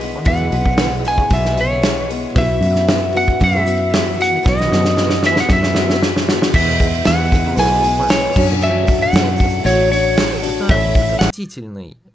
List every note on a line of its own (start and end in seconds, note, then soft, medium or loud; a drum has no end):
0.00 0.16 B1 loud
0.00 0.25 E3 soft
0.00 0.25 G#3 soft
0.00 0.25 B3 soft
0.00 0.25 G#4 medium
0.00 open hi-hat medium
0.25 0.52 E2 medium
0.25 0.50 E2 medium
0.25 0.52 B2 medium
0.25 0.53 E3 medium
0.25 0.53 G#3 medium
0.25 0.51 B3 medium
0.25 0.64 E4 medium
0.25 0.51 G#4 medium
0.25 0.65 G#4 medium
0.25 1.02 F#5 medium
0.25 kick loud
0.25 open hi-hat medium
0.29 0.65 B4 medium
0.51 1.23 B1 medium
0.51 0.78 E3 soft
0.51 0.79 G#3 soft
0.51 0.79 B3 medium
0.51 0.79 G#4 medium
0.51 open hi-hat medium
0.66 kick medium
0.78 1.06 E3 medium
0.78 1.06 G#3 medium
0.78 1.06 B3 medium
0.78 1.53 E4 medium
0.78 1.54 G#4 medium
0.78 1.55 B4 medium
0.78 snare loud
0.78 open hi-hat medium
0.82 1.05 G#4 medium
1.05 1.31 G#3 soft
1.05 1.32 B3 soft
1.05 1.32 G#4 medium
1.05 1.33 G#5 loud
1.05 open hi-hat medium
1.09 1.31 E3 soft
1.18 kick medium
1.30 2.25 B1 medium
1.30 1.58 E2 medium
1.30 1.58 B2 medium
1.30 1.58 E3 medium
1.30 1.58 G#3 medium
1.30 1.57 B3 medium
1.30 1.56 G#4 medium
1.30 1.59 E5 medium
1.30 kick medium
1.30 open hi-hat medium
1.45 snare soft
1.57 1.81 E3 soft
1.57 1.82 G#3 soft
1.57 1.83 B3 medium
1.57 1.83 G#4 medium
1.57 2.08 C#5 medium
1.57 open hi-hat medium
1.82 2.09 E3 medium
1.82 2.09 G#3 medium
1.82 2.08 B3 medium
1.82 2.08 G#4 medium
1.82 snare loud
1.82 open hi-hat medium
2.09 2.35 E3 soft
2.09 2.36 G#3 soft
2.09 2.36 B3 soft
2.09 2.36 G#4 soft
2.09 open hi-hat medium
2.35 2.60 B1 medium
2.35 2.63 B2 medium
2.35 2.63 E3 medium
2.35 2.62 B3 medium
2.35 2.73 E4 medium
2.35 2.60 E4 medium
2.35 2.73 F#4 medium
2.35 2.60 F#4 medium
2.35 2.74 B4 medium
2.35 3.17 E5 medium
2.35 kick loud
2.35 open hi-hat medium
2.61 3.32 F#2 medium
2.61 2.87 B3 soft
2.61 2.88 E4 medium
2.61 2.88 F#4 medium
2.61 open hi-hat medium
2.76 snare soft
2.87 3.14 E3 medium
2.87 3.14 B3 medium
2.87 3.63 E4 medium
2.87 3.13 E4 medium
2.87 3.63 F#4 medium
2.87 3.12 F#4 medium
2.87 3.64 B4 medium
2.87 snare loud
2.87 open hi-hat medium
3.13 3.39 B3 soft
3.13 3.40 E4 medium
3.13 3.40 F#4 medium
3.13 3.43 F#5 medium
3.13 open hi-hat medium
3.28 kick medium
3.40 4.35 F#2 loud
3.40 3.67 B2 medium
3.40 3.67 E3 medium
3.40 3.65 B3 medium
3.40 3.64 E4 medium
3.40 3.64 F#4 medium
3.40 kick medium
3.40 open hi-hat medium
3.44 4.23 E5 loud
3.65 3.89 B3 soft
3.65 3.90 E4 medium
3.65 3.90 F#4 medium
3.65 open hi-hat medium
3.90 4.18 E3 medium
3.90 4.18 B3 medium
3.90 4.17 E4 medium
3.90 4.16 F#4 medium
3.90 open hi-hat medium
3.94 snare loud
4.17 4.42 B3 soft
4.17 4.43 E4 soft
4.17 4.44 F#4 medium
4.17 open hi-hat soft
4.22 4.48 F#5 loud
4.43 4.69 B1 medium
4.43 4.70 B2 medium
4.43 4.71 E3 medium
4.43 4.70 B3 medium
4.43 4.69 E4 medium
4.43 4.83 E4 medium
4.43 4.68 F#4 medium
4.43 kick loud
4.43 snare medium
4.47 4.83 F#4 medium
4.47 4.84 B4 medium
4.47 5.26 D#5 medium
4.61 snare soft
4.69 5.42 F#2 medium
4.69 4.96 B3 soft
4.69 4.97 E4 soft
4.69 4.96 F#4 medium
4.69 snare medium
4.85 snare medium
4.96 5.23 E3 medium
4.96 5.24 B3 medium
4.96 5.72 E4 medium
4.96 5.23 E4 medium
4.96 5.72 F#4 medium
4.96 5.22 F#4 medium
4.96 5.73 B4 medium
4.96 snare medium
5.10 snare medium
5.23 5.51 B3 soft
5.23 5.50 E4 soft
5.23 5.50 F#4 soft
5.23 5.39 E5 medium
5.23 snare medium
5.36 snare medium
5.40 5.52 F#5 medium
5.49 6.44 F#2 loud
5.49 5.77 B2 medium
5.49 5.77 E3 medium
5.49 5.76 B3 medium
5.49 5.76 E4 medium
5.49 5.74 F#4 medium
5.49 6.00 E5 medium
5.49 kick loud
5.49 snare medium
5.63 snare medium
5.75 6.01 B3 soft
5.75 6.03 E4 soft
5.75 6.02 F#4 medium
5.75 snare medium
5.90 snare medium
6.03 6.28 E3 medium
6.03 6.28 B3 medium
6.03 6.28 E4 medium
6.03 6.26 F#4 medium
6.03 snare medium
6.17 snare medium
6.28 6.53 B3 soft
6.28 6.54 E4 medium
6.28 6.54 F#4 medium
6.28 snare medium
6.42 snare medium
6.53 6.80 E2 medium
6.53 7.01 E2 loud
6.53 6.80 B2 medium
6.53 6.80 E3 medium
6.53 6.80 G#3 medium
6.53 6.79 B3 medium
6.53 7.28 E4 medium
6.53 7.29 G#4 medium
6.53 6.79 G#4 medium
6.53 7.29 B4 medium
6.53 7.09 E5 loud
6.53 kick loud
6.53 crash loud
6.53 shaker medium
6.68 shaker soft
6.80 7.04 E3 soft
6.80 7.05 G#3 soft
6.80 7.06 B3 medium
6.80 7.06 G#4 medium
6.80 kick medium
6.80 open hi-hat medium
6.80 shaker medium
6.94 shaker soft
7.05 7.53 E2 medium
7.05 7.32 E3 medium
7.05 7.32 G#3 medium
7.05 7.33 B3 medium
7.05 7.31 G#4 medium
7.05 7.60 F#5 loud
7.05 snare loud
7.05 open hi-hat medium
7.05 shaker loud
7.32 7.57 E3 soft
7.32 7.57 G#3 soft
7.32 7.57 B3 soft
7.32 7.58 G#4 medium
7.32 kick medium
7.32 open hi-hat medium
7.32 shaker medium
7.45 shaker soft
7.57 8.27 B1 medium
7.57 7.84 E2 medium
7.57 7.84 B2 medium
7.57 7.84 E3 medium
7.57 7.83 G#3 medium
7.57 7.83 B3 medium
7.57 8.32 E4 medium
7.57 8.32 G#4 medium
7.57 7.82 G#4 medium
7.57 8.32 B4 medium
7.57 8.12 G#5 loud
7.57 open hi-hat medium
7.57 shaker medium
7.83 8.09 E3 soft
7.83 8.10 G#3 medium
7.83 8.10 B3 soft
7.83 8.09 G#4 medium
7.83 open hi-hat medium
7.83 shaker medium
7.96 shaker soft
8.08 8.36 E3 medium
8.08 8.36 G#3 medium
8.08 8.36 B3 medium
8.08 8.46 C#5 medium
8.08 snare loud
8.08 open hi-hat medium
8.08 shaker loud
8.12 8.35 G#4 medium
8.34 9.06 F#2 loud
8.34 8.61 F#3 soft
8.34 8.61 A3 soft
8.34 8.61 D4 medium
8.34 9.19 D4 medium
8.34 8.61 F#4 medium
8.34 kick loud
8.34 crash loud
8.34 shaker medium
8.38 9.20 F#4 medium
8.38 9.20 C#5 medium
8.61 8.88 F#2 medium
8.61 8.87 C#3 medium
8.61 8.88 F#3 medium
8.61 8.88 A3 medium
8.61 8.88 D4 medium
8.61 8.87 F#4 medium
8.61 9.03 E5 medium
8.61 shaker medium
8.75 shaker soft
8.87 9.11 F#3 soft
8.87 9.14 A3 medium
8.87 9.13 D4 medium
8.87 9.14 F#4 medium
8.87 kick medium
8.87 open hi-hat medium
8.87 shaker medium
9.01 9.62 F#5 medium
9.01 shaker soft
9.12 9.60 F#2 loud
9.12 9.39 F#3 medium
9.12 9.38 A3 medium
9.12 9.38 D4 medium
9.12 9.37 F#4 medium
9.12 snare loud
9.12 open hi-hat medium
9.12 shaker loud
9.27 shaker soft
9.38 9.63 F#3 soft
9.38 9.63 A3 soft
9.38 9.64 D4 medium
9.38 9.64 F#4 medium
9.38 kick medium
9.38 open hi-hat medium
9.38 shaker medium
9.54 shaker soft
9.64 10.58 A1 loud
9.64 9.91 F#2 medium
9.64 9.90 C#3 medium
9.64 9.90 F#3 medium
9.64 9.91 A3 medium
9.64 9.89 D4 medium
9.64 10.39 D4 medium
9.64 9.89 F#4 medium
9.64 10.39 F#4 medium
9.64 9.90 C#5 medium
9.64 10.40 C#5 medium
9.64 open hi-hat medium
9.64 shaker medium
9.90 10.15 F#3 soft
9.90 10.14 A3 medium
9.90 10.16 D4 medium
9.90 10.16 F#4 medium
9.90 10.40 C#5 medium
9.90 open hi-hat medium
9.90 shaker medium
10.06 shaker soft
10.16 10.42 F#3 medium
10.16 10.42 A3 medium
10.16 10.41 D4 medium
10.16 10.40 F#4 medium
10.16 snare loud
10.16 open hi-hat medium
10.16 shaker medium
10.41 10.68 F#3 soft
10.41 10.68 A3 soft
10.41 10.68 D4 medium
10.41 10.68 F#4 medium
10.41 open hi-hat medium
10.41 shaker medium
10.68 11.16 A1 loud
10.68 10.94 A2 medium
10.68 10.94 E3 medium
10.68 10.95 A3 medium
10.68 10.95 C#4 medium
10.68 11.30 E4 medium
10.68 10.94 E4 loud
10.68 11.30 A4 medium
10.68 11.30 C#5 medium
10.68 11.19 E5 medium
10.68 kick loud
10.68 open hi-hat medium
10.68 shaker medium
10.84 shaker soft
10.95 11.20 A3 soft
10.95 11.21 C#4 medium
10.95 11.21 E4 medium
10.95 kick medium
10.95 open hi-hat medium
10.95 shaker medium
11.09 shaker soft
11.19 11.30 A1 loud
11.19 11.30 E3 medium
11.19 11.30 A3 medium
11.19 11.30 C#4 medium
11.19 11.30 E4 medium
11.19 11.30 F#5 medium
11.19 snare loud
11.19 open hi-hat medium
11.19 shaker medium